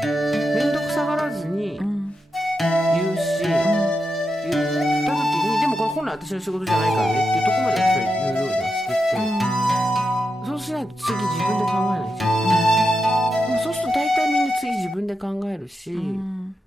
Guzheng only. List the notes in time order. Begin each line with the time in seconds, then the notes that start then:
0.02 D3
0.33 A3
0.60 D4
0.89 E4
1.19 A4
2.59 E3
3.44 E3
4.52 D3
6.67 A2
7.76 F#3
9.40 B2
9.69 F#3
9.96 B3
11.08 B2
11.39 F#3
11.68 B3
12.20 A2
12.50 E3
12.77 A3
13.03 B3